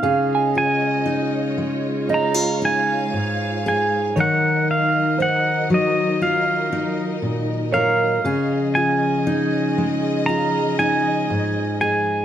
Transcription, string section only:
\new Staff \with { instrumentName = "String section" } { \time 4/4 \key des \major \tempo 4 = 59 << { ees''2 f''2 | ees''1 | ees''1 | } \\ { <aes f' des''>1 | <ges ees' bes'>1 | <f des' aes'>1 | } >> }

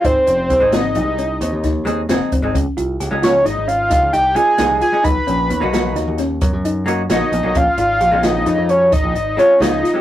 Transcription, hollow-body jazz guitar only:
\new Staff \with { instrumentName = "Hollow-body jazz guitar" } { \time 11/8 \key des \major \tempo 4 = 132 r4 r16 <aes c' ees' aes'>4~ <aes c' ees' aes'>16 r4. <aes c' ees' aes'>16 r16 <aes c' ees' aes'>8 r16 <aes c' ees' aes'>16 | r4 r16 <aes des' ees' aes'>4~ <aes des' ees' aes'>16 r4. <aes des' ees' aes'>16 r16 <aes des' ees' aes'>8 r16 <aes des' ees' aes'>16 | r4 r16 <bes des' ees' ges'>4~ <bes des' ees' ges'>16 r4. <bes des' ees' ges'>16 r16 <bes des' ees' ges'>8 r16 <bes des' ees' ges'>16 | r4 r16 <aes c' des' f'>4~ <aes c' des' f'>16 r4. <aes c' des' f'>16 r16 <aes c' des' f'>8 r16 <aes c' des' g'>16 | }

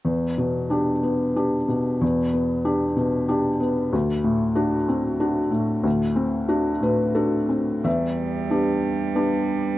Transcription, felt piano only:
\new Staff \with { instrumentName = "Felt piano" } { \time 3/4 \key e \minor \tempo 4 = 92 << { r2. | r2. | r2. | r4. b'8 a'4 |
e''2. | } \\ { e,8 b,8 <d' g'>8 b8 <d' g'>8 b,8 | e,8 b8 <d' g'>8 b,8 <d' g'>8 b8 | d,8 a,8 <d' fis'>8 c'8 <d' fis'>8 a,8 | d,8 c'8 <d' fis'>8 a,8 <d' fis'>8 c'8 |
e,4 <b d' g'>4 <b d' g'>4 | } >> }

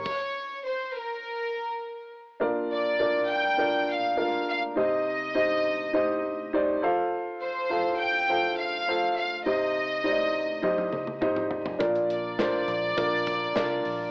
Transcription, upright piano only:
<<
  \new Staff \with { instrumentName = "Upright piano" } { \time 4/4 \key ees \dorian \tempo 4 = 102 r1 | \key bes \major <d' f' bes' d''>4 <d' f' bes' d''>4 <d' f' bes' d''>4 <d' f' bes' f''>4 | <ees' g' c'' ees''>4 <ees' g' c'' ees''>4 <ees' g' c'' ees''>4 <ees' g' c'' d''>8 <f' a' c'' f''>8~ | <f' a' c'' f''>8 r8 <f' a' c'' f''>4 <f' a' c'' f''>4 <f' a' c'' f''>4 |
<ees' g' c'' ees''>4 <ees' g' c'' d'' ees''>4 <ees' g' c'' ees''>4 <ees' g' c'' ees''>4 | <d' f' bes' d''>4 <d' f' bes' c''>4 <d' f' bes' d''>4 <d' f' bes' d''>4 | }
  \new Staff \with { instrumentName = "Upright piano" } { \clef bass \time 4/4 \key ees \dorian r1 | \key bes \major bes,4. r2 r8 | c4. r2 r8 | r1 |
c4. r2 r8 | bes,4. r2 r8 | }
>>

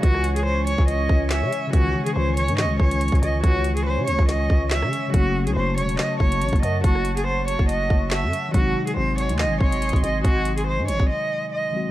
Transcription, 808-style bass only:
\new Staff \with { instrumentName = "808-style bass" } { \clef bass \time 4/4 \key cis \minor \tempo 4 = 141 cis,4.~ cis,16 cis,8. cis,8. cis16 r8 | cis,8 r8 cis,8. gis,16. cis,16. cis,8. cis,16 cis,8 | cis,4~ cis,16 cis16 cis,16 cis,8. cis,8. cis16 r8 | fis,,8. cis,16 fis,,8 e,,8 r8 fis,,8 a,,16 fis,,16 fis,8 |
fis,,4.~ fis,,16 fis,,8. fis,,8. fis,16 r8 | gis,,8 r8 gis,,8. dis,16. gis,,16. gis,,8. gis,,16 gis,,8 | gis,,4~ gis,,16 gis,16 gis,,16 gis,,16 r2 | }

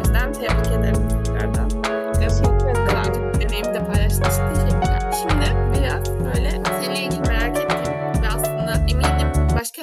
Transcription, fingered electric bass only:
\new Staff \with { instrumentName = "Fingered electric bass" } { \clef bass \time 4/4 \key fis \major \tempo 4 = 100 a,,16 r8 a,,2 r8. e,,16 fis,,16~ | fis,,4.~ fis,,16 r8. fis,,4 fis,,16 r16 | fis,,16 r8 fis,,2 r4 r16 | r2 r8 d,4 d,16 r16 | }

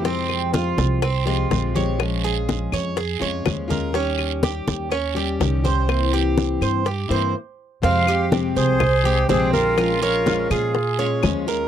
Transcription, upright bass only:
\new Staff \with { instrumentName = "Upright bass" } { \clef bass \time 4/4 \key f \minor \tempo 4 = 123 f,4. c,4. bes,,4~ | bes,,4. f,4 f,8 ees,4~ | ees,4. ees,4. c,4~ | c,4. g,4 g,8 r4 |
f,4. c,4. bes,,4~ | bes,,4. bes,4. ees,4 | }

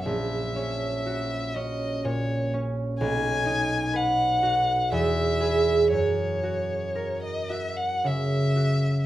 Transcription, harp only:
\new Staff \with { instrumentName = "Harp" } { \time 3/4 \key fis \mixolydian \tempo 4 = 60 <ais,, fis'>8 cis'8 fis'8 cis'8 ais,8 cis'8 | b,,8 dis'8 b'8 fis'8 e,8 <gis' b'>8 | fis,8 fis'8 ais'8 fis'8 cis8 fis'8 | }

